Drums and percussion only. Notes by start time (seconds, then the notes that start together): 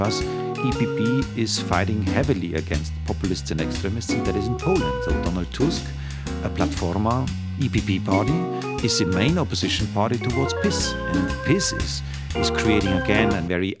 0.04 ride
0.21 kick, ride
0.55 ride
0.71 kick, hi-hat pedal, ride
1.05 ride
1.22 kick, ride
1.56 ride
1.72 kick, hi-hat pedal, ride
2.07 snare, ride
2.23 kick, ride
2.58 ride
2.73 kick, hi-hat pedal, ride
3.08 ride
3.24 kick, ride
3.58 ride
3.75 kick, hi-hat pedal, ride
4.09 snare, ride
4.25 kick, ride
4.59 ride
4.75 kick, hi-hat pedal, ride
5.09 kick, ride
5.26 kick, ride
5.60 snare, ride
5.76 kick, hi-hat pedal, ride
6.10 ride
6.26 kick, ride
6.60 snare, ride
6.77 kick, hi-hat pedal, ride
7.10 ride
7.27 kick, ride
7.61 ride
7.77 kick, hi-hat pedal, ride
8.11 snare, ride
8.27 kick, ride
8.61 ride
8.78 kick, hi-hat pedal, ride
9.12 ride
9.28 kick, ride
9.62 snare, ride
9.79 kick, hi-hat pedal, ride
10.14 ride
10.30 kick, ride
10.64 ride
10.80 kick, hi-hat pedal, ride
11.14 snare, ride
11.30 kick, ride
11.64 ride
11.80 kick, hi-hat pedal, ride
12.14 ride
12.30 kick, ride
12.65 ride
12.80 kick, hi-hat pedal, ride
13.15 ride
13.31 kick, ride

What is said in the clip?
us, EPP is fighting heavily against populists and extremists, and that is in Poland. So Donald Tusk, a Platforma EPP party is the main opposition party towards PIS. And PIS is, is creating again a very